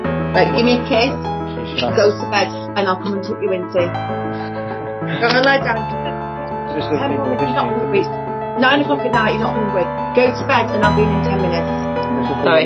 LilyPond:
<<
  \new Staff \with { instrumentName = "Grand piano" } { \time 6/8 \key a \major \tempo 4. = 68 << { r8 a''8 r4 gis''8 r8 | r8 a''8 r2 | r16 g''8 r2 r16 | r16 a''8 r2 r16 |
a''8 r2 r8 | b''8 r2 r8 | b''8 r2 r8 | } \\ { cis''16 e'8 e'16 cis''16 e'16 b'16 e'8 e'16 b'16 e'16 | cis''16 e'8 e'16 cis''16 e'16 a''16 e'16 cis''16 e'16 e''16 e'16 | e''8 cis''16 e'16 g''16 cis''16 g''16 cis''16 e'16 e16 g''16 cis''16 | f''8 d''16 f'16 a''16 d''16 a''16 d''16 f'16 a,16 a''16 d''16 |
r16 e''16 a'16 cis16 a''16 e''16 a''16 e''16 a'16 cis16 a''16 e''16 | r16 a''16 d''16 b'16 a''16 d''16 a''16 d''16 b'16 a,16 a''16 d''16 | r16 gis''16 d''16 b'16 gis''16 d''16 gis''16 d''16 b'16 b,16 gis''16 d''16 | } >> }
  \new Staff \with { instrumentName = "Grand piano" } { \time 6/8 \key a \major e,8 a8 r8 e,8 gis8 r8 | a,8 a8 r4 r16 a8 r16 | <a,, a,>8 a8. r16 a8 e8 a8 | d,8 a8. r16 a8 a,8 a8 |
cis,8 a8. r16 a8 cis8 a8 | d,8 b8. r16 b8 a,8 b8 | <e,, e,>8 b8. r16 b8 b,8 b8 | }
>>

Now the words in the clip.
Right, give me a kiss. She's shy. Go to bed, and I'll come and tuck you in. See. Go and lie down. Just so Ten people minutes, You're not listening hungry. It's Nine o'clock at night. You're not hungry. Go to bed, and I'll be in in ten minutes. Just for people Sorry.